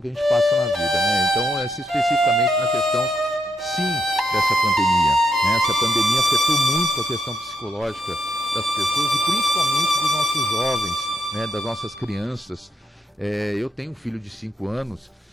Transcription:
0.19 0.72 D5 medium
0.77 1.58 G5 medium
1.90 2.49 F5 medium
2.47 3.33 D#5 medium
3.62 4.20 G5 medium
4.19 4.78 C6 medium
4.77 5.34 A#5 medium
5.34 5.66 C6 medium
5.65 7.56 D6 medium
7.91 11.81 D6 medium

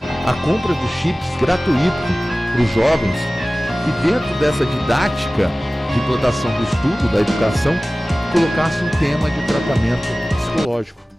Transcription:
0.00 0.38 F3 medium
0.00 0.38 G#3 medium
0.00 0.35 G#4 medium
0.00 0.91 C5 medium
0.08 0.32 F1 medium
0.08 1.47 F2 medium
0.35 0.59 F1 medium
0.35 0.90 G4 medium
0.64 0.87 F1 medium
0.64 1.18 C4 medium
0.91 1.15 F1 medium
0.91 2.03 G4 medium
1.19 1.43 F1 medium
1.19 2.03 C4 medium
1.46 1.70 F1 medium
1.46 3.95 F3 medium
1.46 1.75 G5 medium
1.74 1.98 F1 medium
1.74 2.05 G#3 medium
1.74 2.04 F5 medium
2.02 2.26 A#1 medium
2.02 2.29 A#2 medium
2.02 2.29 G5 medium
2.30 2.54 A#1 medium
2.30 3.67 A#2 medium
2.30 2.59 G#5 medium
2.57 2.81 A#1 medium
2.57 3.13 C#4 medium
2.57 3.13 C6 loud
2.85 3.09 A#1 medium
2.85 3.41 G#3 medium
3.13 3.36 A#1 medium
3.13 4.79 C#4 medium
3.13 3.42 A#5 medium
3.38 3.64 A#1 medium
3.38 4.23 G#3 medium
3.38 3.68 G#5 medium
3.68 3.91 A#1 medium
3.68 4.50 A#2 medium
3.68 4.26 F5 medium
3.96 4.19 A#1 medium
3.96 6.15 F3 medium
4.22 4.47 C2 medium
4.22 5.06 G#3 medium
4.22 5.30 D#5 medium
4.50 4.74 C#2 medium
4.50 5.87 C#3 medium
4.79 5.02 C#2 medium
4.79 5.32 C4 medium
5.06 5.30 C#2 medium
5.06 5.60 G#3 medium
5.33 5.57 C#2 medium
5.33 6.72 C4 medium
5.60 5.84 C#2 medium
5.60 6.43 G#3 medium
5.88 6.12 C#2 medium
5.88 6.69 C#3 medium
5.88 6.18 C#5 medium
6.15 6.40 C#2 medium
6.15 8.36 F3 medium
6.15 6.44 C#5 medium
6.43 6.67 G#1 medium
6.43 6.73 G#3 medium
6.43 6.75 D#5 medium
6.70 6.95 A#1 medium
6.70 8.07 A#2 medium
6.70 7.26 F5 medium
6.70 kick medium
6.70 open hi-hat medium
6.97 7.22 A#1 medium
6.97 7.52 C#4 medium
6.97 kick medium
6.97 open hi-hat soft
7.26 7.51 A#1 medium
7.26 7.81 G#3 medium
7.26 7.55 F5 medium
7.26 snare loud
7.26 open hi-hat medium
7.53 7.78 A#1 medium
7.53 8.92 C#4 medium
7.53 7.81 G#5 medium
7.53 kick medium
7.53 open hi-hat soft
7.82 8.05 A#1 medium
7.82 8.64 G#3 medium
7.82 8.08 G5 medium
7.82 open hi-hat medium
8.08 8.33 A#1 medium
8.08 8.90 A#2 medium
8.08 8.33 F5 medium
8.08 kick medium
8.08 open hi-hat soft
8.34 9.75 F3 medium
8.34 8.93 G#5 medium
8.34 snare loud
8.34 open hi-hat medium
8.38 8.60 A#1 medium
8.64 8.87 A#1 medium
8.64 9.47 G#3 medium
8.64 open hi-hat soft
8.90 10.30 A#2 medium
8.90 9.48 A#5 medium
8.90 kick loud
8.90 open hi-hat medium
8.94 9.16 A#1 medium
9.20 9.43 A#1 medium
9.20 9.75 C#4 medium
9.20 kick medium
9.20 open hi-hat soft
9.48 9.70 A#1 medium
9.48 10.04 G#3 medium
9.48 10.34 A#5 medium
9.48 snare loud
9.48 open hi-hat medium
9.76 9.98 A#1 medium
9.76 10.65 C#4 medium
9.76 kick medium
9.76 open hi-hat medium
10.03 10.25 A#1 medium
10.03 10.65 G#3 medium
10.03 open hi-hat medium
10.31 10.53 A#1 medium
10.31 10.65 A#2 medium
10.31 10.65 D#5 medium
10.31 kick medium
10.31 open hi-hat soft
10.58 10.65 A#1 medium
10.58 10.65 F3 medium
10.58 snare loud
10.58 open hi-hat medium

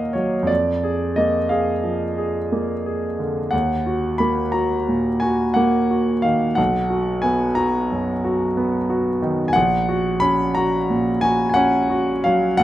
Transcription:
0.00 0.45 D#2 soft
0.00 0.52 A#2 soft
0.00 0.52 A#3 soft
0.00 0.52 A#4 soft
0.00 0.14 D#5 medium
0.00 0.52 F5 medium
0.00 0.52 F#5 medium
0.00 0.51 G#5 medium
0.13 0.49 F#3 soft
0.13 0.48 C#5 medium
0.43 3.45 F2 soft
0.47 1.16 D5 medium
0.83 1.37 G#4 soft
1.16 1.70 A#3 soft
1.16 1.50 D#5 medium
1.49 2.04 G#4 soft
1.49 3.19 F5 medium
1.84 2.38 F3 soft
2.18 2.72 G#4 soft
2.52 3.07 A#3 soft
2.86 3.40 G#4 soft
3.19 3.52 D3 soft
3.51 6.54 D#2 soft
3.51 4.19 F#5 medium
3.86 4.40 F#4 soft
4.18 4.74 A#3 soft
4.18 4.53 B5 medium
4.52 5.09 F#4 soft
4.52 5.22 A#5 medium
4.88 5.43 A#2 soft
5.20 5.77 F#4 soft
5.20 5.56 G#5 medium
5.54 6.11 A#3 soft
5.54 6.23 F#5 medium
5.91 6.45 F#4 soft
6.22 6.58 D#3 soft
6.22 6.57 F5 medium
6.55 9.50 B1 medium
6.55 7.24 F#5 medium
6.90 7.44 F#4 soft
7.22 7.78 B3 soft
7.22 7.57 G#5 medium
7.55 8.11 F#4 soft
7.55 9.20 A#5 medium
7.92 8.44 F#2 soft
8.24 8.76 F#4 soft
8.57 9.09 B3 soft
8.90 9.41 F#4 soft
9.22 9.55 D#3 soft
9.48 9.55 G#5 medium
9.53 12.55 A#1 medium
9.53 10.20 F#5 loud
9.89 10.42 F#4 soft
10.20 10.76 C#4 soft
10.20 10.55 B5 medium
10.55 11.09 F#4 soft
10.55 11.21 A#5 medium
10.90 11.42 A#2 soft
11.21 11.76 F#4 soft
11.21 11.48 G#5 medium
11.49 11.56 G#5 medium
11.54 12.11 C#4 medium
11.54 12.24 F#5 medium
11.90 12.45 F#4 medium
12.24 12.59 F#3 soft
12.24 12.58 F5 medium
12.57 12.63 D#2 medium
12.57 12.63 F#5 loud

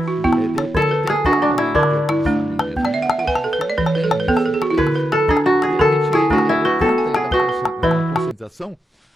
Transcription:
0.00 1.30 E4 medium
0.00 0.41 G#4 medium
0.00 0.24 B4 medium
0.08 0.58 F#4 medium
0.24 0.57 B3 medium
0.24 0.74 E4 medium
0.24 calabash thump medium
0.33 calabash click medium
0.58 0.91 C#5 medium
0.58 calabash click medium
0.74 1.08 D3 medium
0.74 1.16 A4 loud
0.74 calabash thump medium
0.82 calabash click medium
0.91 1.42 B4 medium
1.07 2.46 G#4 medium
1.07 1.59 A4 medium
1.07 calabash click medium
1.16 calabash click soft
1.25 1.41 D4 medium
1.25 2.72 F#4 medium
1.25 calabash thump medium
1.33 calabash click soft
1.42 1.48 D4 medium
1.42 1.92 D4 medium
1.50 calabash click soft
1.58 3.15 E4 medium
1.58 calabash click medium
1.75 2.09 D3 medium
1.75 3.43 D4 medium
1.75 calabash thump medium
1.83 calabash click soft
2.09 2.60 E4 medium
2.09 calabash click medium
2.25 2.60 A3 medium
2.25 2.76 D4 medium
2.25 calabash thump medium
2.59 2.93 B4 medium
2.59 calabash click medium
2.76 3.10 B3 medium
2.76 calabash thump medium
2.85 3.01 D5 medium
2.85 calabash click soft
2.94 3.09 E5 medium
3.02 3.18 F#5 medium
3.10 3.26 E5 medium
3.10 calabash click medium
3.19 3.34 F#5 medium
3.19 calabash click soft
3.27 3.52 B4 medium
3.27 3.43 G#5 medium
3.27 calabash thump medium
3.35 3.51 A5 medium
3.35 calabash click soft
3.44 3.60 A4 medium
3.53 3.68 B4 medium
3.53 calabash click soft
3.61 3.77 C#5 medium
3.61 calabash click medium
3.70 3.85 D5 medium
3.78 4.11 E3 medium
3.78 3.93 B4 medium
3.78 calabash thump medium
3.86 4.02 C#5 medium
3.86 calabash click soft
3.95 4.10 B4 medium
4.04 4.19 A4 medium
4.11 4.27 C#5 medium
4.11 calabash click medium
4.20 4.35 B4 medium
4.28 4.62 B3 medium
4.28 4.44 A4 medium
4.28 calabash thump medium
4.37 4.52 G#4 medium
4.37 calabash click medium
4.46 4.61 A4 medium
4.54 4.69 G#4 medium
4.62 4.78 F#4 medium
4.62 calabash click medium
4.70 4.86 E4 medium
4.78 5.12 D3 medium
4.78 6.00 B4 medium
4.78 calabash thump medium
4.87 calabash click soft
4.96 5.46 B4 medium
5.12 5.63 A4 medium
5.12 5.36 A4 medium
5.12 calabash click medium
5.20 calabash click soft
5.28 5.45 D4 medium
5.28 5.36 G#4 medium
5.28 calabash thump medium
5.37 calabash click soft
5.46 5.97 D4 medium
5.46 6.32 F#4 medium
5.53 calabash click soft
5.62 5.87 G#4 medium
5.62 calabash click medium
5.79 6.13 D3 medium
5.79 6.30 A4 medium
5.79 6.21 A4 loud
5.79 calabash thump medium
6.13 6.64 E4 medium
6.13 6.87 G#4 medium
6.13 calabash click medium
6.30 6.64 A3 medium
6.30 6.81 D4 medium
6.30 6.64 F#4 medium
6.30 calabash thump medium
6.38 calabash click soft
6.49 7.83 E4 medium
6.65 7.33 F#4 medium
6.65 6.98 B4 medium
6.81 7.15 B3 medium
6.81 7.22 A4 medium
6.81 calabash thump medium
6.89 calabash click soft
6.98 7.49 G#5 medium
7.15 8.31 G#4 medium
7.15 7.66 F#5 medium
7.15 calabash click medium
7.31 8.31 F#4 medium
7.31 7.48 B4 medium
7.31 calabash thump medium
7.31 calabash click soft
7.40 calabash click soft
7.48 7.82 B4 medium
7.48 calabash click soft
7.65 calabash click medium
7.83 8.17 E3 medium
7.83 8.31 E4 medium
7.83 8.31 B4 medium
7.83 calabash thump medium
7.91 calabash click soft
8.16 8.31 F#4 medium
8.16 calabash click medium

